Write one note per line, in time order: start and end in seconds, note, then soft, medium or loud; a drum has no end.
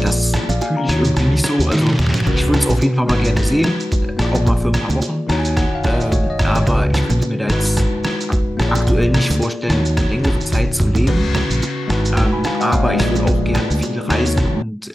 0.00 0.36 A#1 medium
0.00 0.85 A#3 medium
0.00 0.86 F4 medium
0.00 0.87 G#4 medium
0.00 0.37 D5 medium
0.06 low conga medium
0.06 shaker medium
0.33 cross-stick medium
0.33 low bongo medium
0.33 low conga medium
0.33 shaker medium
0.49 0.59 A#1 medium
0.49 0.61 D5 medium
0.49 0.61 F5 medium
0.49 low bongo medium
0.49 shaker medium
0.61 0.76 F5 medium
0.61 0.76 G#5 medium
0.61 high bongo medium
0.61 shaker medium
0.77 1.03 A#5 medium
0.86 1.11 D#2 loud
0.86 2.22 D#3 medium
0.86 2.23 D#4 medium
0.86 2.24 F#4 medium
0.86 cross-stick medium
0.86 shaker medium
0.92 2.25 C#5 medium
1.04 shaker medium
1.16 1.39 C#2 loud
1.16 cross-stick medium
1.16 low conga medium
1.16 shaker medium
1.43 cross-stick medium
1.43 low bongo medium
1.43 shaker soft
1.59 1.69 D#2 medium
1.59 shaker medium
1.71 1.94 D#3 loud
1.71 snare medium
1.71 high bongo medium
1.71 shaker medium
1.79 snare medium
1.87 snare medium
1.93 snare medium
1.99 2.11 D#2 loud
1.99 snare medium
1.99 high bongo soft
1.99 shaker soft
2.06 snare medium
2.14 snare medium
2.14 low bongo medium
2.14 shaker medium
2.20 snare medium
2.25 2.61 C#2 loud
2.25 3.08 C#3 medium
2.25 3.09 C#4 medium
2.25 3.09 F#4 medium
2.25 2.34 A#4 medium
2.25 kick loud
2.25 low conga medium
2.25 shaker medium
2.34 3.10 B4 medium
2.54 cross-stick loud
2.54 low bongo medium
2.54 low conga medium
2.54 shaker medium
2.69 2.79 A#1 medium
2.69 low bongo medium
2.69 shaker medium
2.81 high bongo medium
2.81 shaker medium
3.07 3.44 G#1 loud
3.07 4.16 G#3 medium
3.07 4.16 D#4 medium
3.07 4.17 F#4 medium
3.07 cross-stick medium
3.07 shaker medium
3.12 4.18 B4 medium
3.25 shaker medium
3.37 kick medium
3.37 cross-stick medium
3.37 low conga medium
3.37 shaker medium
3.63 cross-stick medium
3.63 low bongo medium
3.63 shaker soft
3.80 shaker medium
3.92 kick medium
3.92 high bongo medium
3.92 shaker medium
4.17 4.76 A#1 loud
4.17 5.26 A#3 medium
4.17 5.27 F4 medium
4.17 5.28 G#4 medium
4.17 cross-stick medium
4.17 high bongo soft
4.17 shaker soft
4.22 5.28 D5 medium
4.35 low bongo medium
4.35 shaker medium
4.47 kick loud
4.47 low conga medium
4.47 shaker medium
4.74 cross-stick medium
4.74 low bongo medium
4.74 low conga medium
4.74 shaker medium
4.89 4.99 D2 medium
4.89 low bongo medium
4.89 shaker medium
5.01 high bongo medium
5.01 shaker medium
5.27 5.64 D#2 loud
5.27 6.63 D#3 medium
5.27 6.64 D#4 medium
5.27 6.64 F#4 medium
5.27 5.38 A#5 medium
5.27 cross-stick medium
5.27 shaker medium
5.32 6.10 C#5 medium
5.38 5.55 G#5 medium
5.45 shaker medium
5.57 5.74 F#5 medium
5.57 kick medium
5.57 cross-stick medium
5.57 low conga medium
5.57 shaker medium
5.75 5.92 F5 medium
5.83 kick medium
5.83 cross-stick medium
5.83 low bongo medium
5.83 shaker soft
5.93 6.10 D#5 medium
6.00 shaker medium
6.11 6.29 C#5 medium
6.11 kick medium
6.11 high bongo medium
6.11 shaker medium
6.30 6.47 D#5 medium
6.39 6.62 G#1 medium
6.39 kick medium
6.39 cross-stick loud
6.39 high bongo soft
6.39 shaker soft
6.48 6.65 C#5 medium
6.55 low bongo medium
6.55 shaker medium
6.65 7.02 C#2 loud
6.65 7.49 C#3 medium
6.65 7.49 C#4 medium
6.65 7.49 F#4 medium
6.65 7.50 B4 medium
6.65 kick loud
6.65 low conga medium
6.65 shaker medium
6.94 cross-stick loud
6.94 low bongo medium
6.94 low conga medium
6.94 shaker medium
7.09 7.19 A#1 medium
7.09 low bongo medium
7.09 shaker medium
7.22 high bongo medium
7.22 shaker medium
7.47 7.84 G#1 loud
7.47 8.56 G#3 medium
7.47 8.57 D#4 medium
7.47 8.58 F#4 medium
7.47 cross-stick medium
7.47 shaker medium
7.52 8.59 B4 medium
7.65 shaker medium
7.77 kick medium
7.77 cross-stick medium
7.77 low conga medium
7.77 shaker medium
8.04 cross-stick medium
8.04 low bongo medium
8.04 shaker soft
8.20 shaker medium
8.32 kick medium
8.32 high bongo medium
8.32 shaker medium
8.57 9.17 A#1 medium
8.57 9.66 A#3 medium
8.57 9.67 F4 medium
8.57 9.68 G#4 medium
8.57 cross-stick loud
8.57 high bongo soft
8.57 shaker soft
8.62 8.68 C#5 medium
8.69 9.72 D5 medium
8.75 low bongo medium
8.75 shaker medium
8.87 kick loud
8.87 low conga medium
8.87 shaker medium
9.03 high bongo medium
9.14 cross-stick medium
9.14 low conga medium
9.14 shaker medium
9.30 9.40 D2 medium
9.30 low bongo medium
9.30 shaker medium
9.42 high bongo medium
9.42 shaker medium
9.67 10.04 D#2 medium
9.67 11.03 D#3 medium
9.67 11.04 D#4 medium
9.67 9.77 F4 medium
9.67 cross-stick medium
9.67 shaker medium
9.72 11.06 C#5 medium
9.77 11.07 F#4 medium
9.85 shaker medium
9.97 kick medium
9.97 cross-stick medium
9.97 low conga medium
9.97 shaker medium
10.24 kick medium
10.24 cross-stick medium
10.24 low bongo medium
10.24 shaker soft
10.41 shaker medium
10.52 kick medium
10.52 high tom medium
10.52 high bongo medium
10.52 shaker medium
10.80 11.02 G#1 medium
10.80 mid tom medium
10.80 high bongo medium
10.80 shaker soft
10.95 floor tom medium
10.95 low bongo medium
10.95 shaker medium
11.06 11.42 C#2 loud
11.06 11.89 C#3 medium
11.06 14.07 G#3 medium
11.06 11.90 C#4 medium
11.06 12.98 F#4 medium
11.06 11.89 F#4 medium
11.06 11.90 B4 medium
11.06 kick loud
11.06 crash loud
11.06 low conga medium
11.06 shaker medium
11.34 cross-stick loud
11.34 low bongo medium
11.34 low conga medium
11.34 shaker medium
11.50 11.60 A#1 medium
11.50 shaker medium
11.62 high bongo medium
11.62 shaker medium
11.87 12.25 G#1 loud
11.87 12.96 G#3 medium
11.87 12.97 D#4 medium
11.87 12.98 F#4 medium
11.87 cross-stick medium
11.87 shaker medium
11.92 12.18 B4 medium
12.05 shaker medium
12.17 kick medium
12.17 cross-stick medium
12.17 low conga medium
12.17 shaker medium
12.33 12.43 G#5 medium
12.33 12.44 B5 medium
12.44 12.59 F5 medium
12.44 12.59 G#5 medium
12.44 cross-stick medium
12.44 low bongo medium
12.44 shaker soft
12.60 12.72 D#5 medium
12.60 12.72 F#5 medium
12.60 shaker medium
12.72 12.87 C#5 medium
12.72 12.87 F5 medium
12.72 kick medium
12.72 high bongo medium
12.72 shaker medium
12.87 13.14 B4 medium
12.87 13.13 D#5 medium
12.97 13.57 A#1 loud
12.97 14.06 A#3 medium
12.97 14.62 A#3 medium
12.97 14.07 F4 medium
12.97 14.08 G#4 medium
12.97 cross-stick loud
12.97 high bongo soft
12.97 shaker soft
13.02 14.09 D5 medium
13.15 low bongo medium
13.15 shaker medium
13.27 kick loud
13.27 low conga medium
13.27 shaker medium
13.55 cross-stick medium
13.55 low bongo medium
13.55 low conga medium
13.55 shaker medium
13.70 13.80 D2 medium
13.70 shaker medium
13.82 high bongo medium
13.82 shaker medium
14.07 14.45 D#2 medium
14.07 14.62 D#3 medium
14.07 14.62 C#4 medium
14.07 14.62 D#4 medium
14.07 14.62 F#4 medium
14.07 cross-stick medium
14.07 shaker medium
14.12 14.62 C#5 medium
14.25 shaker medium
14.37 kick medium
14.37 cross-stick medium
14.37 low conga medium
14.37 shaker medium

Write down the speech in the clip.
das fühle ich irgendwie nicht so. Also ich würde es auf jeden Fall mal gerne sehen, auch mal für ein paar Wochen. Ähm, aber ich könnte mir da jetzt ak aktuell nicht vorstellen, längere Zeit zu leben. Ähm, aber ich würde auch gerne viel reisen und